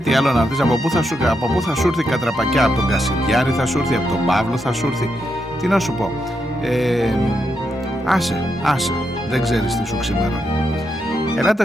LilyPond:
<<
  \new Staff \with { instrumentName = "Violin section" } { \time 4/4 \key ees \major \tempo 4 = 105 bes''8. c'''16 bes''8. aes''16 bes''8. d'''16 c'''8 bes''8 | c'''8. d'''16 ees'''16 d'''16 c'''8 d'''8 c'''8 bes''8. aes''16 | c'''4 bes''2~ bes''8 r8 | g''8 aes''8 bes''8 g''8 aes''16 g''16 aes''16 bes''16 c'''8. aes''16 |
f''8 g''8 aes''8 f''16 aes''16 g''8. aes''16 bes''16 c'''16 d'''16 ees'''16 | }
  \new Staff \with { instrumentName = "Violin section" } { \time 4/4 \key ees \major <g' g''>8 <g' g''>8 <g' g''>8 <g' g''>8 <g' g''>8 <g' g''>8 <g' g''>8 <g' g''>8 | <g' g''>4 <g' g''>4 <aes' f''>2 | <bes' ees''>4 <bes' ees''>4 <bes' f''>4.~ <bes' f''>16 r16 | <g' c''>16 <bes' e''>16 <g' c''>16 <bes' e''>16 <g' c''>16 <bes' e''>16 <g' c''>16 <bes' e''>16 <f' c''>16 <aes' f''>16 <f' c''>16 <aes' f''>16 <f' c''>16 <aes' f''>16 <f' c''>16 <aes' f''>16 |
<bes' d''>16 <aes' f''>16 <bes' d''>16 <aes' f''>16 <bes' d''>16 <aes' f''>16 <bes' d''>16 <aes' f''>16 <bes' ees''>16 <g' g''>16 <bes' ees''>16 <g' g''>16 <bes' ees''>16 <g' g''>16 <bes' ees''>16 <g' g''>16 | }
  \new Staff \with { instrumentName = "Viola section" } { \time 4/4 \key ees \major <bes ees'>8 <bes ees'>8 <bes ees'>8 <bes ees'>8 <bes ees'>8 <bes ees'>8 <bes ees'>8 <bes ees'>8 | <c' ees'>4 <c' ees'>4 <c' f'>2 | <ees' g'>4 <ees' g'>4 <d' f'>4.~ <d' f'>16 r16 | <bes e'>16 <c' g'>16 <bes e'>16 <c' g'>16 <bes e'>16 <c' g'>16 <bes e'>16 <c' g'>16 <aes f'>16 <c' aes'>16 <aes f'>16 <c' aes'>16 <aes f'>16 <c' aes'>16 <aes f'>16 <c' aes'>16 |
<aes f'>16 <bes d'>16 <aes f'>16 <bes d'>16 <aes f'>16 <bes d'>16 <aes f'>16 <bes d'>16 <g ees'>16 <bes g'>16 <g ees'>16 <bes g'>16 <g ees'>16 <bes g'>16 <g ees'>16 <bes g'>16 | }
  \new Staff \with { instrumentName = "Cello section" } { \clef bass \time 4/4 \key ees \major ees,8 ees,8 ees,8 ees,8 ees,8 ees,8 ees,8 ees,8 | c,2 f,2 | bes,4 d8 ees8 f8 d8 ees8. f16 | c4 c4 f,4 f,4 |
bes,4 bes,4 ees,4 ees,4 | }
  \new Staff \with { instrumentName = "Double bass section" } { \clef bass \time 4/4 \key ees \major ees,8 ees,8 ees,8 ees,8 ees,8 ees,8 ees,8 ees,8 | c,2 f,,2 | bes,,2.~ bes,,8 r8 | c,4 c,4 f,,4 f,,4 |
bes,,4 bes,,4 ees,4 ees,4 | }
>>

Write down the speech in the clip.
τι άλλο να δεις από πού θα σου, από πού θα σου έρθει κατραπακιά από τον Κασιδιάρη θα σου έρθει από τον Παύλο θα σου έρθει. Τι να σου πω. Ε, Άσε, άσε, δεν ξέρεις τι σου ξημερώνει. Ελάτε